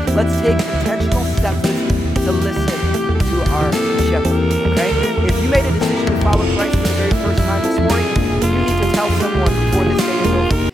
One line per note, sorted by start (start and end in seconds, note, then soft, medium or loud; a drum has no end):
0.06 0.37 E2 loud
0.06 0.81 E3 medium
0.06 0.88 A#3 medium
0.06 0.88 C4 medium
0.06 0.18 C4 medium
0.06 0.14 D4 medium
0.06 1.60 E4 medium
0.06 0.89 G4 medium
0.06 closed hi-hat medium
0.13 0.91 E4 medium
0.33 muted clean electric guitar stroke soft
0.33 closed hi-hat medium
0.47 0.56 E2 medium
0.47 0.57 G3 medium
0.59 muted clean electric guitar stroke soft
0.59 snare loud
0.59 closed hi-hat medium
0.73 0.82 D2 medium
0.86 0.96 A3 medium
0.86 closed hi-hat medium
0.99 1.08 E2 medium
0.99 1.09 A3 medium
1.11 1.31 E2 medium
1.11 1.23 G3 medium
1.11 kick medium
1.11 closed hi-hat medium
1.37 1.57 E2 medium
1.37 muted clean electric guitar stroke soft
1.37 kick medium
1.37 closed hi-hat medium
1.52 1.61 E3 medium
1.63 1.74 E3 loud
1.63 2.05 A#3 medium
1.63 2.05 C4 medium
1.63 2.05 E4 medium
1.63 2.06 G4 medium
1.63 snare loud
1.63 closed hi-hat medium
1.90 2.01 E2 medium
1.90 2.01 G3 medium
1.90 kick medium
1.90 closed hi-hat medium
2.04 2.13 D#2 medium
2.16 2.46 E2 loud
2.16 2.90 E3 medium
2.16 2.97 A#3 medium
2.16 2.27 C4 medium
2.16 2.97 C4 medium
2.16 2.97 E4 medium
2.16 3.10 G4 loud
2.16 2.98 G4 medium
2.16 kick loud
2.16 closed hi-hat medium
2.42 muted clean electric guitar stroke soft
2.42 closed hi-hat medium
2.56 2.65 D2 medium
2.56 2.65 G3 medium
2.68 muted clean electric guitar stroke soft
2.68 snare loud
2.68 closed hi-hat medium
2.82 2.91 E2 medium
2.94 3.05 A3 medium
2.94 closed hi-hat medium
3.08 3.17 E2 medium
3.08 3.18 A3 medium
3.15 3.22 A4 medium
3.20 3.40 C2 medium
3.20 3.31 G3 medium
3.20 3.72 G4 loud
3.20 kick medium
3.20 closed hi-hat medium
3.46 3.66 D2 medium
3.46 muted clean electric guitar stroke soft
3.46 kick medium
3.46 closed hi-hat medium
3.61 3.70 E3 medium
3.72 4.14 A#3 medium
3.72 4.14 C4 medium
3.72 4.14 E4 medium
3.72 4.21 A4 loud
3.72 4.14 A4 medium
3.72 snare medium
3.72 closed hi-hat medium
3.99 4.18 D#2 medium
3.99 4.10 G3 medium
3.99 closed hi-hat medium
4.24 4.55 E2 loud
4.24 4.99 E3 medium
4.24 5.05 A#3 medium
4.24 5.06 C4 medium
4.24 4.36 C4 medium
4.24 5.06 E4 medium
4.24 5.06 G4 medium
4.24 5.78 A#4 loud
4.24 closed hi-hat medium
4.51 muted clean electric guitar stroke soft
4.51 closed hi-hat medium
4.65 4.74 E2 medium
4.65 4.74 G3 medium
4.77 muted clean electric guitar stroke soft
4.77 snare loud
4.77 closed hi-hat loud
4.91 5.00 D2 medium
5.03 5.14 A3 medium
5.03 5.15 A#3 medium
5.03 5.15 E4 medium
5.03 5.15 G4 medium
5.03 5.15 A#4 medium
5.03 closed hi-hat medium
5.17 5.26 E2 medium
5.17 5.26 A3 medium
5.29 5.49 E2 loud
5.29 5.40 G3 medium
5.29 5.38 A#3 medium
5.29 5.38 E4 medium
5.29 5.38 G4 loud
5.29 5.38 A#4 loud
5.29 kick medium
5.29 closed hi-hat medium
5.55 5.74 E2 medium
5.55 5.67 A#3 medium
5.55 5.67 E4 medium
5.55 5.67 G4 medium
5.55 5.67 A#4 medium
5.55 5.79 A#5 medium
5.55 muted clean electric guitar stroke soft
5.55 kick loud
5.55 closed hi-hat medium
5.70 5.78 E3 medium
5.81 5.92 E3 loud
5.81 6.22 A#3 medium
5.81 6.23 C4 medium
5.81 6.23 E4 medium
5.81 6.23 A4 loud
5.81 6.05 G5 medium
5.81 snare medium
5.95 6.31 A#3 medium
5.95 6.31 E4 medium
5.95 6.31 G4 medium
5.95 6.31 A#4 loud
6.07 6.18 E2 medium
6.07 6.18 G3 medium
6.07 6.31 E5 medium
6.07 mid tom medium
6.21 6.30 E2 medium
6.21 floor tom medium
6.33 6.53 F1 loud
6.33 6.44 F3 medium
6.33 7.14 C4 medium
6.33 7.14 E4 medium
6.33 7.14 F4 medium
6.33 7.15 A4 loud
6.33 kick loud
6.33 crash medium
6.59 7.14 D4 medium
6.59 muted clean electric guitar stroke soft
6.59 closed hi-hat medium
6.73 6.82 F2 medium
6.73 6.83 G3 medium
6.73 kick loud
6.73 closed hi-hat medium
6.85 7.05 F2 loud
6.85 muted clean electric guitar stroke soft
6.85 snare loud
6.85 closed hi-hat loud
6.85 tambourine medium
7.11 7.23 A3 medium
7.11 7.38 E4 medium
7.11 kick loud
7.11 closed hi-hat medium
7.26 7.35 F2 medium
7.26 7.35 A3 medium
7.37 7.57 F2 loud
7.37 7.49 G3 medium
7.37 7.87 E4 medium
7.37 kick medium
7.37 closed hi-hat medium
7.63 8.05 C4 medium
7.63 8.05 E4 medium
7.63 8.05 F4 medium
7.63 8.06 A4 medium
7.63 muted clean electric guitar stroke soft
7.63 closed hi-hat medium
7.78 7.87 E2 medium
7.78 7.87 F3 medium
7.90 8.00 F2 loud
7.90 8.39 G#4 loud
7.90 snare loud
7.90 closed hi-hat loud
7.90 tambourine medium
8.16 8.27 F1 loud
8.16 8.27 G#3 medium
8.16 9.00 A#3 medium
8.16 9.00 D4 medium
8.16 9.00 F4 medium
8.16 9.00 G#4 medium
8.16 kick loud
8.16 closed hi-hat medium
8.30 8.39 E1 medium
8.42 8.61 F1 loud
8.42 8.53 A#3 medium
8.42 9.23 F4 loud
8.42 closed hi-hat medium
8.68 8.88 F1 medium
8.68 muted clean electric guitar stroke soft
8.68 closed hi-hat medium
8.82 8.91 G3 medium
8.82 closed hi-hat medium
8.94 muted clean electric guitar stroke soft
8.94 snare loud
8.94 closed hi-hat medium
8.94 tambourine medium
9.09 9.17 F2 loud
9.20 9.31 G#3 medium
9.20 9.49 G4 medium
9.20 closed hi-hat medium
9.34 9.43 D2 medium
9.34 9.44 G#3 medium
9.46 9.74 A#1 loud
9.46 9.57 G3 medium
9.46 10.01 G#4 loud
9.46 kick medium
9.46 closed hi-hat medium
9.72 9.92 F1 loud
9.72 10.14 A#3 medium
9.72 10.14 D4 medium
9.72 10.14 F4 medium
9.72 10.14 G4 medium
9.72 muted clean electric guitar stroke soft
9.72 closed hi-hat medium
9.87 9.96 F3 medium
9.99 10.52 F4 loud
9.99 snare loud
9.99 closed hi-hat loud
9.99 tambourine medium
10.24 10.44 E1 medium
10.24 10.35 G#3 medium
10.24 10.45 A#3 medium
10.24 10.45 D4 medium
10.24 10.46 F4 medium
10.24 10.46 A#4 medium
10.24 closed hi-hat medium
10.50 10.70 F1 loud
10.50 10.70 A#3 medium
10.50 10.62 D#4 medium
10.50 10.70 D#4 medium
10.50 10.70 G4 medium
10.50 10.70 A#4 loud
10.50 10.70 A#4 medium
10.50 kick loud
10.50 closed hi-hat loud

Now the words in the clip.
Let's take intentional steps this week to listen to our shepherd, okay? If you made a decision to follow Christ for the very first time this morning, you need to tell someone before this day is over.